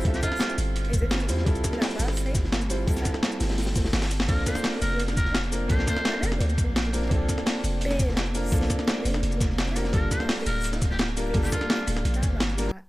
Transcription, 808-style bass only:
\new Staff \with { instrumentName = "808-style bass" } { \clef bass \time 4/4 \key bes \lydian \tempo 4 = 170 c,8 r4 g,,4~ g,,16 g,,8. e,8 | c,8 r4 g,,2~ g,,8 | c,8 r4 g,,4. g,,4 | bes,,8 r4 f,,2~ f,,8 |
bes,,8 r4 f,,8 d,8 bes,,4. | bes,,8 r4 f,,2~ f,,8 | bes,,8 r4 f,,8 f,,2 | g,,8 r4 d,,2~ d,,8 |
g,,8 r4 d,,8 bes,,8 g,,4. | }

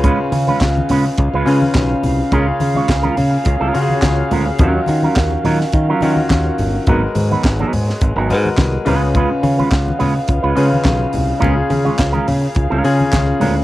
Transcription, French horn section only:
\new Staff \with { instrumentName = "French horn section" } { \time 4/4 \key cis \mixolydian \tempo 4 = 105 << { <gis b eis''>1 | <ais gis'>1 | <fis cis'>1 | <b gis'>2.~ <b gis'>8 <gis b eis''>8~ |
<gis b eis''>1 | <ais gis'>1 | } \\ { cis1 | cis1 | dis1 | gis2.~ gis8 cis8~ |
cis1~ | cis1 | } >> }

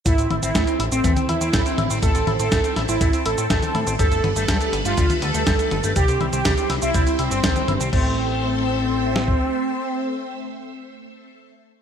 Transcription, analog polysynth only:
\new Staff \with { instrumentName = "Analog polysynth" } { \time 4/4 \key a \minor \tempo 4 = 122 e'8 r16 e'8. r16 c'8 r16 e'4~ e'16 r16 | a'8 r16 a'8. r16 e'8 r16 a'4~ a'16 r16 | a'8 r16 a'8. r16 f'8 r16 a'4~ a'16 r16 | g'8 r16 g'8. r16 e'8 r16 c'4~ c'16 r16 |
c'1~ | c'1 | }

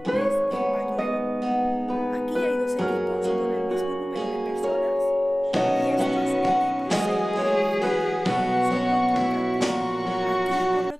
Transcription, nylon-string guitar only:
\new Staff \with { instrumentName = "Nylon-string guitar" } { \time 6/8 \key b \major \tempo 4. = 44 cis''8 cis''8 dis''4. b'8 | ais'2 r4 | dis''8 fis''8 fis''8 dis''8 cis''8 b'8 | b'4 r2 | }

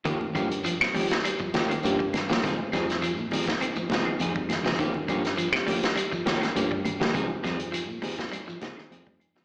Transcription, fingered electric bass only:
\new Staff \with { instrumentName = "Fingered electric bass" } { \clef bass \time 4/4 \key ees \mixolydian \tempo 4 = 102 ees,16 r16 g,8. c16 g,8 r8 ees,16 r16 g,8. ees,16 | des,16 r16 f,8. bes,16 f,8 r8 des,16 r16 f,8. des,16 | ees,16 r16 g,8. c16 g,8 r8 ees,16 r16 g,8. ees,16 | des,16 r16 f,8. bes,16 f,8 r8 des,16 r16 f,8. des,16 | }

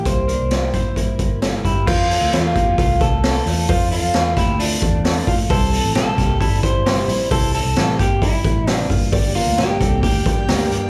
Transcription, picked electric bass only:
\new Staff \with { instrumentName = "Picked electric bass" } { \clef bass \time 4/4 \key f \major \tempo 4 = 132 c,8. c,8. bes,,4 g,,4 g,,8 | f,8. d,16 e,8 f,8 c,8 c,4 e,8 | f,8. f,16 e,8 d,4 e,4 bes,,8 | c,8. a,,16 bes,,8 c,8 g,,8 g,,4 bes,,8 |
c,8. c,16 a,,8 g,,4 a,,4 g,,8~ | g,,8. d,16 bes,,8 c,8 d,8 bes,,8 d,8 g,8 | }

